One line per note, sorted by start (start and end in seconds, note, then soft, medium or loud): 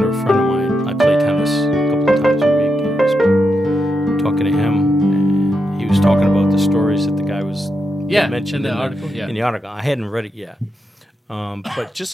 0.00 0.98 C3 medium
0.00 0.68 A3 soft
0.00 0.98 E4 medium
0.00 0.28 A4 medium
0.29 0.79 G4 medium
0.33 1.00 C4 soft
0.69 1.02 A3 soft
1.00 3.20 D3 medium
1.00 2.11 D5 medium
1.38 2.08 A3 soft
1.73 3.19 F#4 medium
2.08 2.83 A3 soft
2.08 2.13 C5 medium
2.24 2.29 C5 medium
2.42 3.03 D5 medium
2.46 3.21 C4 soft
2.84 3.22 A3 soft
2.99 3.20 C5 medium
3.20 4.94 A#4 medium
3.24 5.88 G2 medium
3.65 4.51 D3 soft
4.07 6.01 A#3 soft
4.53 5.51 D3 soft
5.01 6.01 G3 soft
5.52 5.95 D3 soft
5.89 9.23 G2 soft
5.96 9.30 D3 soft
6.03 9.37 G3 soft
6.03 9.39 D5 medium
6.10 9.45 A#3 soft
6.17 9.52 D4 soft
6.23 9.58 A#4 medium